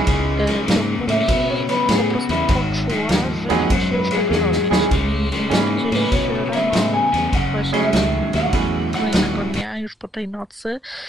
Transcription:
Already playing: upright piano E3 B3 C#4 D#4 G#4
0.07 fingered electric bass C#2, overdriven electric guitar C#3 G#3, kick, snare, ride
0.47 overdriven electric guitar C#3 G#3, snare, ride
0.66 fingered electric bass G#2, overdriven electric guitar C#3 A#3, snare, ride
1.07 fingered electric bass A2, overdriven electric guitar C#3 A#3, clean electric guitar E5, snare, ride
1.28 fingered electric bass B2, overdriven electric guitar C#3 B3, kick, snare, ride
1.50 clean electric guitar C#5
1.69 overdriven electric guitar C#3 B3, clean electric guitar B4, snare, ride
1.89 fingered electric bass A2, overdriven electric guitar C#3 B3, clean electric guitar G#4, snare, ride
2.11 clean electric guitar F#4
2.29 fingered electric bass E2, overdriven electric guitar C#3 B3, clean electric guitar E4, snare, ride
2.49 fingered electric bass G#1, overdriven electric guitar G#2 D#3, clean electric guitar F#4, kick, snare, ride
2.89 overdriven electric guitar G#2 D#3, snare, ride
3.09 fingered electric bass D#2, overdriven electric guitar G#2 F3, snare, ride
3.49 fingered electric bass E2, overdriven electric guitar G#2 F3, upright piano F#3 B3 C4 D#4 G#4, clean electric guitar F#5, snare, ride
3.70 fingered electric bass F#2, overdriven electric guitar G#2 F#3, clean electric guitar C5, kick, snare, ride
3.93 clean electric guitar B4
4.11 overdriven electric guitar G#2 F#3, clean electric guitar G#4, snare, ride
4.31 fingered electric bass E2, overdriven electric guitar G#2 F#3, clean electric guitar G#4, snare
4.52 snare
4.70 fingered electric bass D#2, overdriven electric guitar G#2 F#3, upright piano E3 B3 C#4 D#4 G#4, snare
4.91 fingered electric bass C#2, overdriven electric guitar C#3 G#3, kick, snare, ride
5.32 overdriven electric guitar C#3 G#3, snare, ride
5.50 fingered electric bass G#2, overdriven electric guitar C#3 A#3, upright piano E3 B3 C#4 D#4 G#4, snare, ride
5.92 fingered electric bass A2, overdriven electric guitar C#3 A#3, clean electric guitar B4, snare, ride
6.11 fingered electric bass B2, overdriven electric guitar C#3 B3, clean electric guitar C#5, kick, snare, ride
6.52 overdriven electric guitar C#3 B3, clean electric guitar E5, snare, ride
6.71 fingered electric bass A2, overdriven electric guitar C#3 B3, snare, ride
6.94 clean electric guitar G#5
7.12 fingered electric bass E2, overdriven electric guitar C#3 B3, snare, ride
7.32 fingered electric bass F#1, overdriven electric guitar F#2 C#3, clean electric guitar F#5, kick, snare, ride
7.72 overdriven electric guitar F#2 C#3, upright piano F#3 A3 C#4 E4 G#4, clean electric guitar E5, snare, ride
7.92 fingered electric bass C#2, overdriven electric guitar F#2 D#3, snare, ride
8.33 fingered electric bass D#2, overdriven electric guitar F#2 D#3, clean electric guitar F#5, snare, ride
8.53 fingered electric bass E2, overdriven electric guitar F#2 E3, upright piano F#3 A3 C#4 E4 G#4, kick, snare, ride
8.93 overdriven electric guitar F#2 E3, clean electric guitar F#5, snare, ride
9.13 fingered electric bass D#2, overdriven electric guitar F#2 E3, snare, ride
9.54 fingered electric bass A1, overdriven electric guitar F#2 E3, snare, ride

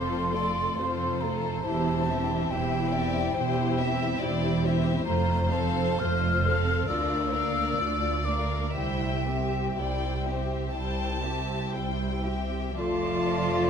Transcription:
Already playing: double bass section F1, cello section F2, viola section C4 F4, violin section A4 C5, flute C6
0.32 viola section A3 A4, violin section F4 A4 D5
0.77 double bass section F1, cello section F2, viola section C4 F4, violin section A4 C5
1.20 viola section A3 A4, violin section F4 A4, flute A#5
1.64 double bass section E1, cello section E2, violin section E4 C5, viola section E4 G4, flute A5
2.06 viola section C4 E4, violin section G4 E5
2.48 double bass section E1, cello section E2, violin section E4 C5 E5, viola section E4 G4, flute G5
2.91 viola section C4 E4, violin section G4 D5 E5
3.34 double bass section E1, cello section E2, violin section E4 C5, viola section E4 G4
3.77 viola section C4 E4, violin section G4 E5
4.20 double bass section E1, cello section E2, violin section E4 C5 D5, viola section E4 G4
4.63 viola section C4 E4, violin section G4 C5 E5
5.05 double bass section F1, cello section F2, viola section A3 F4, violin section C5, flute A#5
5.51 viola section C4 A4, violin section A4 F5, flute A5
5.99 double bass section F1, cello section F2, viola section A3 F4, violin section C5, flute F6
6.45 viola section C4 A4, violin section A4 F5
6.87 cello section D2, double bass section D2, viola section D4 F4, violin section A#4 D5, flute E6
7.31 viola section A#3 D4, violin section A#4 D5 F5
7.77 cello section D2, double bass section D2, viola section D4 F4, violin section D5
8.25 viola section A#3 D4, violin section A#4 F5, flute D6
8.73 cello section C2, double bass section C2, viola section G3 E4, violin section C5 E5 G5, flute G5
9.25 viola section C4 G4, violin section G4 E5
9.76 double bass section C2, cello section C2, viola section G3 E4, violin section C5 D5 G5
10.25 viola section C4 G4, violin section G4 C5 E5
10.73 cello section C2, double bass section C2, viola section G3 E4, violin section C5 G5 A5
11.23 viola section C4 G4, violin section G4 E5
11.74 cello section C2, double bass section C2, viola section G3 E4, violin section C5 G5
12.23 viola section C4 G4, violin section G4 E5
12.77 double bass section F1, viola section F3 D5, cello section F3, french horn section A3 F4, bassoon A3, clarinet F4, violin section F4 A5, flute F5, oboe C6

